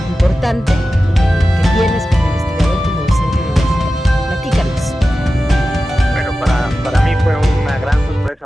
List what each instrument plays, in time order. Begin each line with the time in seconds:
Already playing: harmonium C3 C4 E4 G4, steel-string acoustic guitar G3 C4 E4 C5, fiddle C5, mandolin E5
0.20 upright bass C3, kick, floor tom
0.30 steel-string acoustic guitar G3 C4 E4 C5
0.67 upright bass G1, steel-string acoustic guitar C3 E3 G3 C4 E4 C5, mandolin F#5, kick, snare, clap
0.79 steel-string acoustic guitar G3 C4 E4 C5
0.91 upright bass F#1, steel-string acoustic guitar G3 C4 E4 C5, floor tom
1.03 steel-string acoustic guitar G3 C4 E4 C5
1.15 upright bass F2, harmonium F3 F4 C5, steel-string acoustic guitar F3 G3 C4 G4 C5, fiddle E5, mandolin G5, kick, floor tom
1.40 upright bass F2, floor tom
1.51 steel-string acoustic guitar C4 G4 C5
1.64 steel-string acoustic guitar F3 G3 C4 G4 C5, mandolin A5, kick, snare, clap
1.88 steel-string acoustic guitar G3 C4 G4 C5, floor tom
2.00 steel-string acoustic guitar C4 G4 C5
2.12 upright bass E2, steel-string acoustic guitar E3 G3 D4 E4 B4, harmonium E3 E4 G4 D5, fiddle D5, mandolin B5, kick, floor tom
2.23 steel-string acoustic guitar D4 E4 B4
2.59 steel-string acoustic guitar E3 G3 D4 E4 B4, kick, snare, clap
2.64 mandolin D6
2.73 steel-string acoustic guitar D4 E4 B4
2.84 steel-string acoustic guitar G3 D4 E4 B4, floor tom
2.97 steel-string acoustic guitar D4 E4 B4
3.07 upright bass C2, steel-string acoustic guitar C3 E3 G3 C4 E4 C5, harmonium C3 C4, fiddle C5, mandolin C6, kick, floor tom
3.32 upright bass C2, floor tom
3.44 steel-string acoustic guitar G3 C4 E4 C5
3.56 steel-string acoustic guitar C3 E3 G3 C4 E4 C5, mandolin C6, kick, snare, clap
3.81 steel-string acoustic guitar G3 C4 E4 C5, floor tom
3.93 steel-string acoustic guitar G3 C4 E4 C5
4.05 upright bass C3, mandolin G5, kick, floor tom
4.18 steel-string acoustic guitar G3 C4 E4 C5
4.52 steel-string acoustic guitar C3 E3 G3 C4 E4 C5, mandolin E5, kick, snare, clap
4.64 steel-string acoustic guitar G3 C4 E4 C5
4.76 steel-string acoustic guitar G3 C4 E4 C5, floor tom
4.88 steel-string acoustic guitar G3 C4 E4 C5
5.00 upright bass B1, steel-string acoustic guitar B2 E3 B3 D4 G4 B4, harmonium D4 E4, fiddle D5, mandolin F#5, kick, floor tom
5.26 upright bass B1, floor tom
5.38 steel-string acoustic guitar B3 D4 G4 B4
5.49 steel-string acoustic guitar B2 E3 B3 D4 G4 B4, mandolin G5, kick, snare, clap
5.74 steel-string acoustic guitar B3 D4 G4 B4, floor tom
5.89 mandolin F#5
5.98 upright bass B2, mandolin G5, kick, floor tom
6.11 steel-string acoustic guitar B3 D4 G4 B4
6.46 steel-string acoustic guitar B2 E3 B3 D4 G4 B4, mandolin E5, kick, snare, clap
6.58 steel-string acoustic guitar B3 D4 G4 B4
6.71 steel-string acoustic guitar B3 D4 G4 B4, floor tom
6.84 steel-string acoustic guitar B3 D4 G4 B4, mandolin F#5
6.95 upright bass G1, harmonium G3 A4 B4, steel-string acoustic guitar G3 D4 A4 B4, fiddle B4, mandolin G5, kick, floor tom
7.19 upright bass G1, floor tom
7.32 steel-string acoustic guitar D4 A4 B4
7.37 fiddle A#4
7.44 steel-string acoustic guitar G3 D4 A4 B4, fiddle B4, kick, snare, clap
7.68 steel-string acoustic guitar G3 D4 A4 B4, floor tom
7.81 steel-string acoustic guitar D4 A4 B4
7.91 upright bass G2, fiddle D5, kick, floor tom
8.05 steel-string acoustic guitar D4 A4 B4
8.11 fiddle A#4
8.15 fiddle B4